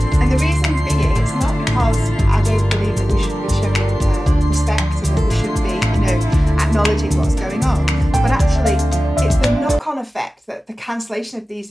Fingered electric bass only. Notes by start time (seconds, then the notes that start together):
0.12 D2
0.90 D2
1.16 A1
1.67 A1
2.19 G1
2.96 G1
3.49 G1
4.00 G1
4.26 D2
5.04 D2
5.30 A1
5.82 A1
6.33 D2
7.10 D2
7.62 D2
8.14 A1
8.40 D2
9.17 D2
9.44 A1